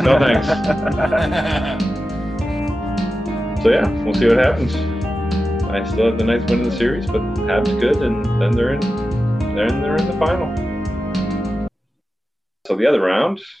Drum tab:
HH |x-x-xxx-x-x-xxx-|x-x-xxx-x-x-xxx-|x-x-xxx-x-x-xxx-|x-x-xxx-x-x-xxx-|
SD |----o-------oo--|----o-------oo--|----o-------oo--|----o-------oo--|
BD |o-o---o-o-o-----|o-o-----o-o---o-|--o---o-o-o-----|o-o---o-o-o---o-|

HH |x-x-xxx-x-x-xxx-|
SD |----o-------oo--|
BD |o-o---o-o-o-----|